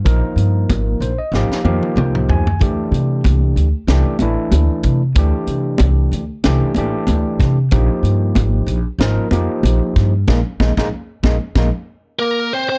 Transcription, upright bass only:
X:1
M:4/4
L:1/16
Q:"Swing 16ths" 1/4=94
K:Bblyd
V:1 name="Upright bass" clef=bass
B,,, z G,,2 _A,,,2 B,,, z A,,, z F,, z C,,2 D,,2 | D,, z C,2 C,,2 D,, z C,, z A,,, z D,, z C,2 | D,, z C,2 C,,2 D,, z C,, z A,,, z D,, z C,2 | B,,, z G,,2 _A,,,2 B,,, z A,,, z F,, z B,,, z G,,2 |
B,,, z B,,, B,,, z2 B,,, z B,,, z6 z |]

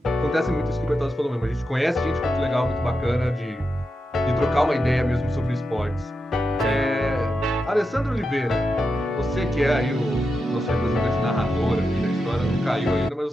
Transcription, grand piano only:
X:1
M:4/4
L:1/8
Q:1/4=110
K:Bm
V:1 name="Grand piano"
[B,FAd]4 z3 [B,FAd] | [CFAe]4 z3 [CFAe] | [DGBe]4 z3 [DGBf] | [CEAe]4 z3 [CEAe] |
[B,FAd]4 z3 [B,FAd] | [CFAe]4 z3 [CFAe] |]
V:2 name="Grand piano" clef=bass
B,,3 z4 z | z8 | E,3 z4 z | A,,3 z3 g2 |
B,,3 z4 z | z8 |]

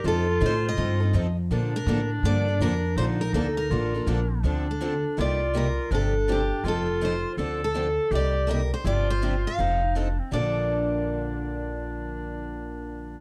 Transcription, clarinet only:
X:1
M:4/4
L:1/16
Q:"Swing" 1/4=163
K:Bb
V:1 name="Clarinet"
F12- F z3 | D16 | E8 F4 D4 | D8 F8 |
D8 F8 | A8 G4- G z3 | F8 E4 D2 C2 | D16- |
D16 |]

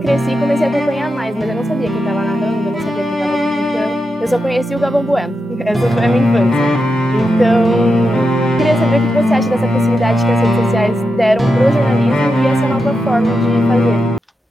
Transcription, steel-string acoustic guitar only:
X:1
M:6/8
L:1/8
Q:3/8=43
K:Cmix
V:1 name="Steel-string acoustic guitar" clef=bass
[C,E]3 E, G,2 | [B,,D] B,2 F, G,2 | [C,F]3 F, G,2 | D3 F, G,2 |
[C,E]3 E, G,2 |]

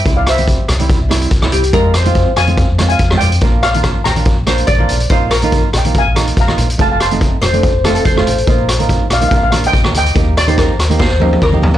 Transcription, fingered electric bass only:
X:1
M:4/4
L:1/16
Q:"Swing 16ths" 1/4=142
K:Bbmix
V:1 name="Fingered electric bass" clef=bass
C,,6 C,,3 C,,3 C,,2 C,,2 | F,,6 F,,3 F,,3 F,,2 F,,2 | B,,,6 B,,,3 B,,,3 B,,,2 B,,,2 | B,,,6 B,,,3 B,,,3 B,,,2 B,,,2 |
F,,,6 F,,,3 F,,,3 F,,,2 =A,,,2 | B,,,6 B,,,2 B,,, B,,,3 B,,,2 D,,2 | E,,6 E,,3 E,,3 E,,2 E,,2 |]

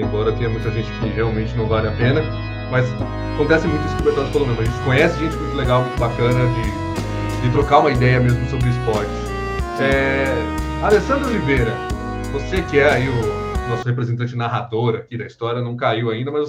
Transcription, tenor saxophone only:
X:1
M:6/8
L:1/8
Q:3/8=61
K:G#m
V:1 name="Tenor saxophone"
z6 | z3 D2 F- | F z F =A G F | E3 D2 F- |
F z F G =G ^E | D3 D2 F- | F z F A G F |]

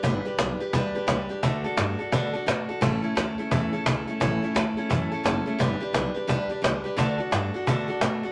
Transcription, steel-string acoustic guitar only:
X:1
M:4/4
L:1/8
Q:"Swing" 1/4=173
K:D
V:1 name="Steel-string acoustic guitar"
[G,DGB] [DGB] [G,DGB] [DGB] [G,DGB] [DGB] [G,DGB] [DGB] | [D,A,DFA] [DFA] [A,DFA] [DFA] [D,A,DFA] [DFA] [A,DFA] [DFA] | [A,,E,A,CEA] [A,CEA] [A,CEA] [A,CEA] [A,,E,A,CEA] [A,CEA] [A,CEA] [A,CEA] | [A,,E,A,CEA] [A,CEA] [A,CEA] [A,CEA] [A,,E,A,CEA] [A,CEA] [A,CEA] [A,CEA] |
[G,DGB] [DGB] [G,DGB] [DGB] [G,DGB] [DGB] [G,DGB] [DGB] | [D,A,DFA] [DFA] [A,DFA] [DFA] [D,A,DFA] [DFA] [A,DFA] [DFA] |]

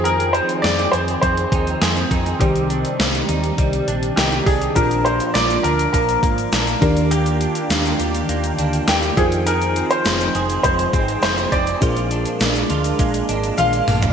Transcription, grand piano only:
X:1
M:4/4
L:1/16
Q:1/4=102
K:Fdor
V:1 name="Grand piano"
B2 c2 d2 c2 c8 | G4 z8 G2 A2 | B2 c2 d2 B2 B8 | G4 z8 G2 A2 |
B3 c4- c c4 c2 d2- | d12 f4 |]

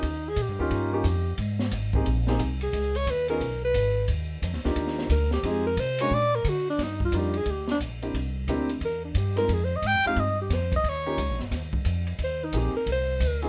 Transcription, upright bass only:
X:1
M:4/4
L:1/8
Q:"Swing" 1/4=178
K:Eb
V:1 name="Upright bass" clef=bass
E,,2 (3B,, G,, E,, G,,2 F,,2 | A,,2 A,,,2 B,,,2 C,,2 | _D,,2 E,,2 _C,,2 A,,,2 | E,,2 (3F,, E,, D,, E,,2 D,,2 |
F,,2 C,2 B,,2 D,2 | G,,2 F,,2 D,,2 B,,,2 | C,,2 D,,2 =E,,2 G,,2 | F,,2 (3A,, F,, E,, G,,2 F,,2 |
E,,2 (3_D,, B,,, G,,, E,,2 F,,2 | E,,2 B,,, z C,,2 D,,2 |]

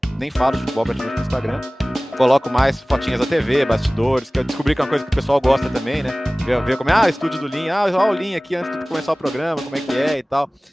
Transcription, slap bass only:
X:1
M:4/4
L:1/16
Q:"Swing 16ths" 1/4=94
K:Abmix
V:1 name="Slap bass" clef=bass
A,,, z2 _C,, z =C,, z A,,, A,,,2 z _C,, z4 | A,,, z2 _C,, z =C,, z A,,, A,,,2 z _C,, z4 | A,,, z2 _C,, z =C,, z A,,, A,,,2 z _C,, z4 | z16 |]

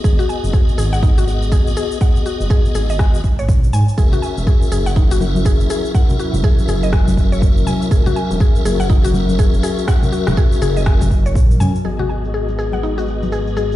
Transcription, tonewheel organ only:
X:1
M:4/4
L:1/8
Q:"Swing 16ths" 1/4=122
K:G#m
V:1 name="Tonewheel organ"
[B,FGd]4- [B,FGd] [B,FGd]3 | [B,FGd]4- [B,FGd] z3 | [CFAe]4- [CFAe] [CFAe]3 | [CFAe]4- [CFAe] [CFAe]3 |
[CFAe]4- [CFAe] [CFAe]3 | [CFAe]4- [CFAe] z3 | [B,FGd]8 |]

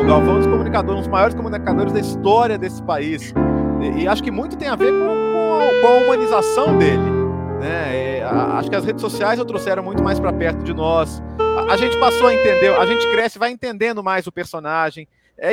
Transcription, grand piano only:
X:1
M:4/4
L:1/16
Q:"Swing" 1/4=73
K:Ddor
V:1 name="Grand piano"
z16 | z16 | z4 _A2 c3 z3 _B2 ^c2- | ^c z12 z3 |]
V:2 name="Grand piano"
[E,,E,_B,DG]8 [A,,E,=B,^CG]8 | [D,,D,CEF]16 | [F,,C,_A,_EG]8 [_B,,_B,^CD^F_A]8 | [_E,,_B,,G,DF]16 |]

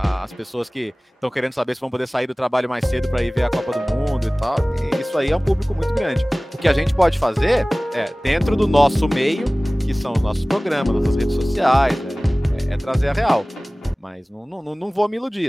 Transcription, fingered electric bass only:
X:1
M:4/4
L:1/16
Q:"Swing 16ths" 1/4=86
K:Fphr
V:1 name="Fingered electric bass" clef=bass
z16 | F,,,3 z3 A,,,4 F,,,2 z2 G,,,2- | G,,,3 z3 G,,,4 A,,,2 z3 =E,,, | F,,,3 z3 A,,,4 F,,,2 z2 G,,,2- |
G,,,3 z3 G,,,4 A,,,2 z3 =E,,, |]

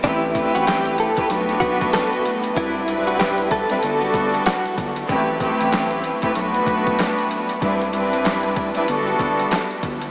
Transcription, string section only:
X:1
M:4/4
L:1/16
Q:"Swing 16ths" 1/4=95
K:Ador
V:1 name="String section"
[A,CEGB]2 [A,CEGB]4- [A,CEGB] [A,CEGB] [A,B,DFB]6- [A,B,DFB] z | [G,CDEB]2 [G,CDEB]4- [G,CDEB] [G,CDEB] [G,B,DFA]6 z2 | [A,CEGB]2 [A,CEGB]4- [A,CEGB] [A,CEGB] [A,B,DFB]6- [A,B,DFB] z | [G,CDEB]2 [G,CDEB]4- [G,CDEB] [G,CDEB] [G,B,DFA]6 z2 |]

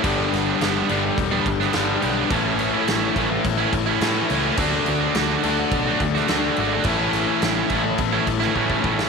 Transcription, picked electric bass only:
X:1
M:4/4
L:1/8
Q:1/4=106
K:Amix
V:1 name="Picked electric bass" clef=bass
G,,, G,,, G,,, G,,, E,,, G,,, G,,, B,,, | A,,,2 A,,, A,,, A,,, A,,, A,, C,, | D,, D,, D,, D,, B,,, D,, D,, ^G,,, | A,,,2 A,,, A,,, A,,, A,,, A,, A,,, |]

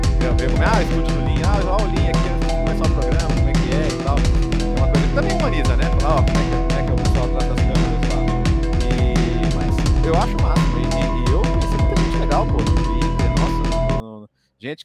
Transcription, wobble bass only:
X:1
M:4/4
L:1/16
Q:"Swing 16ths" 1/4=171
K:Clyd
V:1 name="Wobble bass" clef=bass
E,,,2 z E,,,12- E,,,- | E,,, z2 E,,,12- E,,,- | E,,, z2 E,,,6- E,,, E,,,2 z2 F,,,2 | E,,,16- |
E,,,2 z E,,,12- E,,,- | E,,, z2 E,,,12- E,,,- | E,,, z2 E,,,8 G,,, D,,, E,,,3 | E,,,16- |
E,,,2 z E,,,12- E,,,- | E,,, z2 E,,,12- E,,, |]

